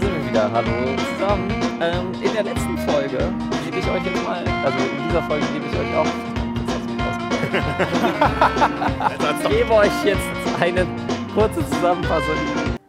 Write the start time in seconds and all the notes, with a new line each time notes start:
0.02 A#1 A#2 F3 C#4 D5 F5 G5, kick, closed hi-hat
0.22 G#3 D5 F5 A#5, closed hi-hat
0.33 A#2 F3 G3 G#3 A#3 D4 F4 D5 A#5, snare, closed hi-hat
0.53 A#2 G3 C#4 D4 F4 D5 F5 A#5, muted upright bass stroke, closed hi-hat
0.65 F1 F2 A#2 F3 G#3 D5 F5 A#5, kick, closed hi-hat
0.86 A#3 D5 F5 C6, closed hi-hat
0.97 A#2 F3 G3 G#3 C#4 D4 F4 D5 F5 A#5, snare, closed hi-hat
1.17 A#2 G3 G#3 D4 F4 D5 A#5, muted upright bass stroke, closed hi-hat
1.29 A#1 A#2 F3 A#3 D5 F5 C6, kick, closed hi-hat
1.49 A#3 D5 F5 A#5, kick, closed hi-hat
1.60 A#2 F3 G3 G#3 D4 F4 D5 F5 A#5, snare, closed hi-hat
1.81 A#2 G3 D4 F4 D5 F5 A#5, muted upright bass stroke, closed hi-hat
1.92 F1 A#2 C3 F3 D5 F5 A#5, kick, closed hi-hat
2.13 D5 F5 A#5, closed hi-hat
2.24 A#2 D3 G3 D5 F5 A#5, snare, closed hi-hat
2.44 A#2 G3 A#3 D5 F5 G#5, muted upright bass stroke, closed hi-hat
2.55 D#2 D#3 A#3 C4 D#5 G5 A#5, kick, closed hi-hat
2.76 D#4 D#5 A#5, closed hi-hat
2.87 D#3 G3 C4 C#4 D#4 G4 D#5 G5 A#5, snare, closed hi-hat
3.07 D#3 C4 C#4 G4 D#5 G5 A#5, muted upright bass stroke, closed hi-hat
3.19 A#1 C#3 D#3 A#3 D#5 G5 A#5, kick, snare, closed hi-hat
3.39 D#5 G5 A#5, closed hi-hat
3.51 C3 D#3 C4 D#5 G5 C#6, snare, closed hi-hat
3.71 D#3 A#3 C4 D#5 G5 A#5, muted upright bass stroke, closed hi-hat
3.83 A#1 A#2 F3 C4 D5 F5 A#5, kick, closed hi-hat
4.03 C#4 D5 F5 G5, closed hi-hat
4.14 A#2 F3 G3 G#3 A#3 D4 F4 D5 F5 A#5, snare, closed hi-hat
4.34 A#2 G3 D4 F4 D5 F5 G5, muted upright bass stroke, closed hi-hat
4.45 F2 A#2 F3 F4 D5 F5 A#5, kick, snare, closed hi-hat
4.65 F4 D5 F5 G5, closed hi-hat
4.77 A#2 F3 G3 G#3 C#4 D4 F4 D5 F5 A#5, snare, closed hi-hat
4.97 A#2 G3 D4 F4 D5 F5 G#5, muted upright bass stroke, closed hi-hat
5.08 A#1 A#2 F3 D5 F5 A#5, kick, closed hi-hat
5.29 C#4 D5 F5 G5, closed hi-hat
5.40 A#2 F3 G3 G#3 D4 F4 D5 F5 A#5, snare, closed hi-hat
5.60 A#2 G3 A#3 D4 F4 D5 F5 G5, muted upright bass stroke, closed hi-hat
5.71 F2 A#2 F3 A#3 D5 F5 G#5, kick, snare, closed hi-hat
5.91 D5 F5 G#5, closed hi-hat
6.03 A#2 F3 G3 G#3 D4 F4 D5 F5 A#5, snare, closed hi-hat
6.24 A#2 G3 D4 F4 D5 F5 C6, muted upright bass stroke, closed hi-hat
6.36 A#1 A#2 F3 D5 F5 A#5, kick, closed hi-hat
6.56 D5 F5 A#5, kick, closed hi-hat
6.66 A#1 A#2 F3 G3 G#3 D4 F4 D5 F5 A#5, snare, closed hi-hat
6.87 A#2 G3 D4 F4 D5 F5 A#5, muted upright bass stroke, closed hi-hat
6.97 G#1 G#2 A#2 F3 F4 D5 F5 A#5, kick, closed hi-hat
7.18 F4 D5 F5 A#5, muted upright bass stroke, closed hi-hat
7.29 G1 G2 A#2 G3 C#4 D5 F5 A#5, snare, closed hi-hat
7.49 A#2 G3 F4 D5 F5 G5, muted upright bass stroke, closed hi-hat
7.61 F1 F2 C3 C5 F5 A5, kick, closed hi-hat
7.81 C#4 C5 F5 G5, closed hi-hat
7.92 F2 D3 D#3 A3 C4 F4 C5 F5 A5, snare, closed hi-hat
8.12 F2 D3 G#3 C4 F4 C5 F5 A5, muted upright bass stroke, closed hi-hat
8.23 C2 F2 C3 A3 C5 F5 A5, kick, snare, closed hi-hat
8.43 C5 F5 A5, closed hi-hat
8.55 F2 D3 D#3 A3 C4 F4 C5 F5 C6, snare, closed hi-hat
8.76 F2 D3 C5 F5 A5, muted upright bass stroke, closed hi-hat
8.87 F1 F2 C3 C5 F5 A5, kick, closed hi-hat
9.08 C5 F5 A5, closed hi-hat
9.19 F2 D3 D#3 A3 C4 F4 C5 F5 A5, snare, closed hi-hat
9.39 F2 D3 C4 D#4 F4 C5 F5 A5, muted upright bass stroke, closed hi-hat
9.50 C2 F2 G2 C3 C#4 C5 F5 G5, kick, snare, closed hi-hat
9.70 D#4 C5 F5 A5, closed hi-hat
9.81 F2 D3 F4 C5 F5 A5, snare, closed hi-hat
10.01 F2 D3 D#4 C5 F5 A5, muted upright bass stroke, closed hi-hat
10.13 A#1 A#2 F3 C#4 D5 F5 A#5, kick, closed hi-hat
10.33 C#4 D5 F5 A#5, closed hi-hat
10.45 A#2 F3 G3 G#3 A#3 D4 F4 D5 F5 A#5, snare, closed hi-hat
10.65 A#2 G3 D4 F4 D5 F5 A#5, muted upright bass stroke, closed hi-hat
10.76 F1 G#2 A#2 F3 D5 F5 G5, kick, closed hi-hat
10.97 D5 F5 G#5, closed hi-hat
11.07 G2 A#2 G3 D5 F5 C6, snare, closed hi-hat
11.27 A#2 G3 D5 F5 A#5, muted upright bass stroke, closed hi-hat
11.38 F1 F2 C3 C5 F5 A5, kick, closed hi-hat
11.59 C5 F5 A5, kick, closed hi-hat
11.70 F2 D3 D#3 A3 C4 F4 C5 F5 A5, snare, closed hi-hat
11.90 F2 D3 C4 F4 G4 C5 F5 C6, muted upright bass stroke, closed hi-hat
12.03 C2 F2 C3 C5 F5 A5, kick, snare, closed hi-hat
12.22 C5 F5 A5, closed hi-hat
12.33 F2 D3 D#3 A3 C4 F4 C5 F5 A5, snare
12.45 snare
12.54 F2 D3 C4 F4 A#4 C5 F5 C6, muted upright bass stroke, snare
12.66 A#1 A#2 F3 G#3 C4 D4, kick, ride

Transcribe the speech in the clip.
sind wir wieder. Hallo zusammen. ähm, in der letzten Folge gebe ich euch jetzt mal, eine, also in dieser Folge gebe ich euch auch, verdammt, jetzt hat es mich rausgebracht. Also Ich gebe euch jetzt eine kurze Zusammenfassung